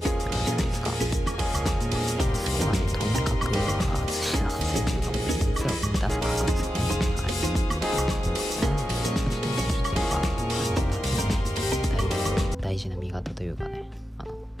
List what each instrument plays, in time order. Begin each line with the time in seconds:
0.04 tine electric piano F3 G#3 A#3 C#4 G#4, clean electric guitar C#4 F4 G#4 A#4, string section A#4 G#5, kick, closed hi-hat, shaker
0.20 closed hi-hat, shaker
0.32 fingered electric bass A#1, muted clean electric guitar stroke, open hi-hat, ride
0.47 fingered electric bass A#2, clean electric guitar C#4 F4 G#4 A#4, closed hi-hat, low conga, shaker
0.58 kick, snare, closed hi-hat, shaker
0.72 snare, closed hi-hat, muted conga, shaker
0.85 muted clean electric guitar stroke, open hi-hat, ride, high conga
1.00 fingered electric bass A#1, clean electric guitar C#4 F4 G#4 A#4, open hi-hat, muted conga, shaker
1.12 kick, closed hi-hat, shaker
1.27 closed hi-hat, high woodblock, shaker
1.38 tine electric piano F3 G#3 A#3 C#4 G#4, kick, open hi-hat, ride, low conga
1.54 fingered electric bass C#2, closed hi-hat, high woodblock, shaker
1.66 muted clean electric guitar stroke, kick, snare, closed hi-hat, shaker
1.80 fingered electric bass A#2, muted clean electric guitar stroke, closed hi-hat, high conga, shaker
1.92 muted clean electric guitar stroke, open hi-hat, ride
2.08 closed hi-hat, shaker
2.18 fingered electric bass C2, tine electric piano D#3 G3 A#3 C4 G4, clean electric guitar C4 D#4 G4 A#4, string section D#5 C6, kick, closed hi-hat, shaker
2.34 closed hi-hat, shaker
2.46 fingered electric bass C2, muted clean electric guitar stroke, open hi-hat, ride
2.61 fingered electric bass G1, clean electric guitar C4 D#4 G4 A#4, closed hi-hat, low conga, shaker
2.73 kick, snare, closed hi-hat, shaker
2.88 closed hi-hat, muted conga, shaker
3.00 muted clean electric guitar stroke, open hi-hat, ride, high conga
3.14 fingered electric bass C2, clean electric guitar C4 D#4 G4 A#4, closed hi-hat, muted conga, shaker
3.26 kick, closed hi-hat, shaker
3.41 fingered electric bass A#1, closed hi-hat, high conga, high woodblock, shaker
3.53 tine electric piano D#3 G3 A#3 C4 G4, open hi-hat, ride, muted conga, low conga
3.68 fingered electric bass G1, closed hi-hat, high woodblock, shaker
3.80 muted clean electric guitar stroke, kick, snare, closed hi-hat, high conga, shaker
3.95 fingered electric bass C2, muted clean electric guitar stroke, closed hi-hat, shaker
4.07 muted clean electric guitar stroke, open hi-hat, ride, high conga
4.23 shaker
4.33 tine electric piano D#3 G#3 A#3 C#4 G#4, clean electric guitar C#4 D#4 G#4 A#4, string section G#4 D#5, kick, closed hi-hat, shaker
4.49 closed hi-hat, shaker
4.61 fingered electric bass D#2, muted clean electric guitar stroke, open hi-hat, ride
4.75 fingered electric bass A#1, clean electric guitar C#4 D#4 G#4 A#4, closed hi-hat, low conga, shaker
4.87 kick, snare, closed hi-hat, shaker
5.02 snare, closed hi-hat, muted conga, shaker
5.14 muted clean electric guitar stroke, open hi-hat, ride, high conga
5.29 fingered electric bass D#2, clean electric guitar C#4 D#4 G#4 A#4, open hi-hat, muted conga, shaker
5.41 kick, closed hi-hat, shaker
5.56 closed hi-hat, high woodblock, shaker
5.68 open hi-hat, ride, low conga
5.82 fingered electric bass G#2, closed hi-hat, high woodblock, shaker
5.94 muted clean electric guitar stroke, kick, snare, closed hi-hat, shaker
6.09 fingered electric bass A#1, tine electric piano D#3 G#3 A#3 C#4 G#4, muted clean electric guitar stroke, closed hi-hat, high conga, shaker
6.21 tine electric piano D#3 G#3 A#3 C#4 A#4, muted clean electric guitar stroke, open hi-hat, ride, high conga
6.36 closed hi-hat, shaker
6.47 fingered electric bass F2, tine electric piano F3 G#3 C4 D#4 G#4, clean electric guitar D#4 F4 G#4 C5, string section F5 D#6, kick, closed hi-hat, shaker
6.63 closed hi-hat, shaker
6.75 fingered electric bass F2, muted clean electric guitar stroke, open hi-hat, ride
6.90 fingered electric bass F1, clean electric guitar D#4 F4 G#4 C5, closed hi-hat, low conga, shaker
7.01 kick, snare, closed hi-hat, shaker
7.17 closed hi-hat, muted conga, shaker
7.28 muted clean electric guitar stroke, open hi-hat, ride, high conga
7.43 fingered electric bass F2, clean electric guitar D#4 F4 G#4 C5, closed hi-hat, muted conga, shaker
7.55 kick, closed hi-hat, shaker
7.70 fingered electric bass D#2, closed hi-hat, high conga, high woodblock, shaker
7.81 tine electric piano F3 G#3 C4 D#4 G#4, open hi-hat, ride, muted conga, low conga
7.97 fingered electric bass C2, closed hi-hat, high woodblock, shaker
8.08 muted clean electric guitar stroke, kick, snare, closed hi-hat, high conga, shaker
8.23 fingered electric bass F2, muted clean electric guitar stroke, closed hi-hat, shaker
8.35 muted clean electric guitar stroke, open hi-hat, ride, high conga
8.51 shaker
8.62 tine electric piano F3 G#3 A#3 C#4 G#4, clean electric guitar C#4 F4 G#4 A#4, string section A#4 G#5 C#6, kick, closed hi-hat, shaker
8.78 closed hi-hat, shaker
8.89 fingered electric bass A#1, muted clean electric guitar stroke, open hi-hat, ride
9.04 fingered electric bass A#2, clean electric guitar C#4 F4 G#4 A#4, closed hi-hat, low conga, shaker
9.16 kick, snare, closed hi-hat, shaker
9.30 snare, closed hi-hat, muted conga, shaker
9.43 muted clean electric guitar stroke, open hi-hat, ride, high conga
9.57 fingered electric bass A#1, clean electric guitar C#4 F4 G#4 C#5, open hi-hat, muted conga, shaker
9.70 kick, closed hi-hat, shaker
9.84 closed hi-hat, high woodblock, shaker
9.95 tine electric piano F3 G#3 A#3 C#4 G#4, kick, open hi-hat, ride, low conga
10.11 fingered electric bass C#2, closed hi-hat, high woodblock, shaker
10.23 muted clean electric guitar stroke, kick, snare, closed hi-hat, shaker
10.38 fingered electric bass A#2, muted clean electric guitar stroke, closed hi-hat, high conga, shaker
10.50 muted clean electric guitar stroke, open hi-hat, ride
10.64 closed hi-hat, shaker
10.76 fingered electric bass C2, tine electric piano D#3 G3 A#3 C4 G4, clean electric guitar C4 D#4 G4 A#4, string section D#5 C6, kick, closed hi-hat, shaker
10.92 closed hi-hat, shaker
11.04 fingered electric bass C2, muted clean electric guitar stroke, open hi-hat, ride
11.18 fingered electric bass G1, clean electric guitar C4 D#4 G4 A#4, closed hi-hat, low conga, shaker
11.30 kick, snare, closed hi-hat, shaker
11.45 closed hi-hat, muted conga, shaker
11.56 muted clean electric guitar stroke, open hi-hat, ride, high conga
11.71 fingered electric bass C2, clean electric guitar C4 D#4 G4 A#4, closed hi-hat, muted conga, shaker
11.84 kick, closed hi-hat, shaker
11.99 fingered electric bass A#1, closed hi-hat, high conga, high woodblock, shaker
12.10 tine electric piano D#3 G3 A#3 C4 G4, open hi-hat, ride, muted conga, low conga
12.25 fingered electric bass G1, closed hi-hat, high woodblock, shaker
12.37 muted clean electric guitar stroke, kick, snare, closed hi-hat, high conga, shaker
12.52 shaker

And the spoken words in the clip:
あるじゃないですか。そこがねとにかく暑い 暑いというかもう熱はこう汗かくんですよね。はい。なんで私はねちょっとやっぱあの夏のね大大事な見方というかねあの